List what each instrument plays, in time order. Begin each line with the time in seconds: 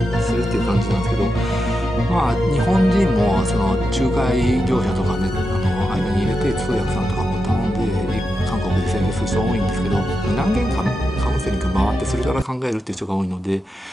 Already playing: sub bass A#1, french horn section F3 A#4, ambient pad F3 F4 A#4 F5, viola section A#4, violin section G6
0.13 double bass section A#1, analog synth bass A#2, cello section A#2, synth arpeggio sound A#3, violin section A#4 F5 F6, viola section C#5, felt piano A#5 A6
0.29 cello section A#2, analog synth bass A#3, synth arpeggio sound F4, violin section A#4 F5
0.44 double bass section A#1, cello section A#2, analog synth bass A#2, violin section A#4 F5, synth arpeggio sound A#4, viola section C5
0.59 cello section A#2, analog synth bass A#3, synth arpeggio sound F4, violin section A#4 F5
0.74 double bass section A#1, analog synth bass A#2, cello section A#2, synth arpeggio sound A#3, violin section A#4 F5 C#6, viola section A#4
0.90 analog synth bass A#2, cello section A#2, synth arpeggio sound C#4, violin section A#4 F5
1.05 double bass section A#1, cello section A#2, analog synth bass A#2, synth arpeggio sound A#4, violin section A#4 F5, viola section C#5
1.20 cello section A#2, analog synth bass A#3, synth arpeggio sound F4, violin section A#4 F5
1.36 sub bass A#1, double bass section A#1, analog synth bass A#2, cello section A#2, french horn section F3 A#4, ambient pad F3 F4 A#4 F5, synth arpeggio sound A#3, violin section A#4 F5 A#5, viola section D#5
1.51 analog synth bass A#2, cello section A#2, violin section A#4 F5, synth arpeggio sound A#4
1.66 double bass section A#1, cello section A#2, analog synth bass A#3, synth arpeggio sound F4, violin section A#4 F5
1.82 analog synth bass A#2, cello section A#2, synth arpeggio sound C#4, violin section A#4 F5
1.97 double bass section A#1, analog synth bass A#2, cello section A#2, synth arpeggio sound A#3, violin section A#4 F5, viola section C#5
2.12 analog synth bass A#2
2.28 double bass section A#1, analog synth bass A#2, cello section A#2, synth arpeggio sound C#4, viola section A#4, violin section A#4 F5 C6
2.43 analog synth bass A#2
2.58 double bass section A#1, analog synth bass A#2, cello section A#2, synth arpeggio sound A#3, violin section A#4 F5 A#5, viola section D#5, felt piano G6
2.73 analog synth bass A#2, cello section A#2, synth arpeggio sound A#4, violin section A#4 F5
2.89 double bass section A#1, cello section A#2, analog synth bass A#3, synth arpeggio sound F4, violin section A#4 F5
3.04 analog synth bass A#2, cello section A#2, synth arpeggio sound C#4, violin section A#4 F5
3.19 double bass section A#1, analog synth bass A#2, cello section A#2, synth arpeggio sound A#3, violin section A#4 F5 F6, viola section C#5
3.35 cello section A#2, analog synth bass A#3, synth arpeggio sound F4, violin section A#4 F5
3.50 double bass section A#1, analog synth bass A#2, cello section A#2, synth arpeggio sound A#4, violin section A#4 F5
3.65 cello section A#2, analog synth bass A#3, synth arpeggio sound F4, violin section A#4 F5
3.80 double bass section A#1, analog synth bass A#2, cello section A#2, synth arpeggio sound A#3, viola section A#4, violin section A#4 F5
3.96 analog synth bass A#2, cello section A#2, synth arpeggio sound C#4, violin section A#4 F5
4.11 double bass section A#1, analog synth bass A#2, cello section A#2, synth arpeggio sound A#4, violin section A#4 F5
4.26 cello section A#2, analog synth bass A#3, synth arpeggio sound F4, violin section A#4 F5
4.41 double bass section F#1, sub bass F#1, analog synth bass F#2, cello section F#2, synth arpeggio sound F#3, ambient pad F#3 F#4 C#5 A5, french horn section F#3 F#4, viola section A4, violin section A4 F#5
4.56 analog synth bass F#2, cello section F#2, synth arpeggio sound F#4, violin section A4 F#5
4.71 double bass section F#1, cello section F#2, analog synth bass F#3, synth arpeggio sound C#4, violin section A4 F#5, viola section B4, felt piano D#5 D#6
4.87 analog synth bass F#2, cello section F#2, synth arpeggio sound A3, violin section A4 F#5
5.02 double bass section F#1, cello section F#2, analog synth bass F#2, synth arpeggio sound F#3, viola section A4, violin section A4 F#5 F#6
5.18 analog synth bass F#2
5.33 double bass section F#1, analog synth bass F#2, cello section F#2, synth arpeggio sound A3, violin section A4 F#5, viola section C#5
5.49 analog synth bass F#2
5.64 double bass section F#1, cello section F#2, analog synth bass F#2, synth arpeggio sound F#3, violin section A4 F#5 G#6, viola section B4
5.79 cello section F#2, analog synth bass F#2, synth arpeggio sound F#4, violin section A4 F#5
5.94 double bass section F#1, cello section F#2, analog synth bass F#3, synth arpeggio sound C#4, violin section A4 F#5
6.09 analog synth bass F#2, cello section F#2, synth arpeggio sound A3, violin section A4 F#5
6.25 double bass section F#1, analog synth bass F#2, cello section F#2, synth arpeggio sound F#3, violin section A4 F#5 F#6, viola section A4
6.40 cello section F#2, analog synth bass F#3, synth arpeggio sound C#4, violin section A4 F#5
6.55 double bass section F#1, analog synth bass F#2, cello section F#2, synth arpeggio sound F#4, violin section A4 F#5, viola section B4
6.71 cello section F#2, analog synth bass F#3, synth arpeggio sound C#4, violin section A4 F#5
6.86 double bass section F#1, analog synth bass F#2, cello section F#2, synth arpeggio sound F#3, violin section A4 F#5 D#6, viola section A4
7.01 cello section F#2, analog synth bass F#2, synth arpeggio sound A3, violin section A4 F#5
7.17 double bass section F#1, cello section F#2, analog synth bass F#2, viola section G#3, synth arpeggio sound F#4, violin section A4 F#5, felt piano A5
7.32 cello section F#2, analog synth bass F#3, synth arpeggio sound C#4, violin section A4 F#5
7.47 double bass section F#1, sub bass F#1, cello section F#2, analog synth bass F#2, synth arpeggio sound F#3, french horn section F#3 A4, ambient pad A3 F#4 A4 C#5, viola section A4, violin section A4 F#5
7.63 cello section F#2, analog synth bass F#2, synth arpeggio sound F#4, violin section A4 F#5
7.78 double bass section F#1, cello section F#2, analog synth bass F#3, synth arpeggio sound C#4, violin section A4 F#5, viola section B4
7.94 analog synth bass F#2, cello section F#2, synth arpeggio sound A3, violin section A4 F#5
8.09 double bass section F#1, analog synth bass F#2, cello section F#2, synth arpeggio sound F#3, violin section A4 F#5 G#6, viola section C#5
8.25 analog synth bass F#2
8.39 double bass section F#1, analog synth bass F#2, cello section F#2, synth arpeggio sound A3, violin section A4 F#5, viola section D#5
8.55 analog synth bass F#2
8.70 double bass section F#1, analog synth bass F#2, cello section F#2, synth arpeggio sound F#3, violin section A4 F#5 A6, viola section C#5
8.85 analog synth bass F#2, cello section F#2, synth arpeggio sound F#4, violin section A4 F#5
9.00 double bass section F#1, cello section F#2, analog synth bass F#3, synth arpeggio sound C#4, violin section A4 F#5, viola section B4
9.16 analog synth bass F#2, cello section F#2, synth arpeggio sound A3, violin section A4 F#5
9.31 double bass section F#1, analog synth bass F#2, cello section F#2, synth arpeggio sound F#3, violin section A4 F#5 G#6, viola section C#5, felt piano G#6
9.47 cello section F#2, analog synth bass F#3, synth arpeggio sound C#4, violin section A4 F#5
9.62 double bass section F#1, analog synth bass F#2, cello section F#2, synth arpeggio sound F#4, violin section A4 F#5
9.77 cello section F#2, analog synth bass F#3, synth arpeggio sound C#4, violin section A4 F#5
9.92 double bass section F#1, analog synth bass F#2, cello section F#2, synth arpeggio sound F#3, violin section A4 F#5 F#6
10.08 cello section F#2, analog synth bass F#2, synth arpeggio sound A3, violin section A4 F#5
10.23 double bass section F#1, analog synth bass F#2, cello section F#2, synth arpeggio sound F#4, violin section A4 F#5 D#6
10.39 cello section F#2, analog synth bass F#3, synth arpeggio sound C#4, violin section A4 F#5
10.54 sub bass C2, analog synth bass C2, double bass section C2, synth arpeggio sound C3, cello section C3, french horn section D#3 G4, ambient pad C4 D#4 G4 C5, violin section G4 D#5, viola section D#5
10.70 analog synth bass C2, cello section C3, synth arpeggio sound C4, violin section G4 D#5
10.85 double bass section C2, cello section C3, analog synth bass C3, synth arpeggio sound G3, violin section G4 D#5, felt piano A5 A6
11.00 analog synth bass C2, cello section C3, synth arpeggio sound D#3, violin section G4 D#5
11.16 analog synth bass C2, double bass section C2, synth arpeggio sound C3, cello section C3, violin section G4 D#5 G6
11.31 analog synth bass C2
11.46 analog synth bass C2, double bass section C2, cello section C3, synth arpeggio sound D#3, violin section G4 D#5
11.62 analog synth bass C2
11.76 double bass section C2, analog synth bass C2, synth arpeggio sound C3, cello section C3, violin section G4 D#5 A6, viola section D5
11.92 analog synth bass C2, cello section C3, synth arpeggio sound C4, violin section G4 D#5
12.07 double bass section C2, cello section C3, analog synth bass C3, synth arpeggio sound G3, violin section G4 D#5, viola section C5
12.22 analog synth bass C2, cello section C3, synth arpeggio sound D#3, violin section G4 D#5
12.38 double bass section C2, analog synth bass C2, cello section C3, synth arpeggio sound C3, violin section G4 D#5 G6, viola section D#5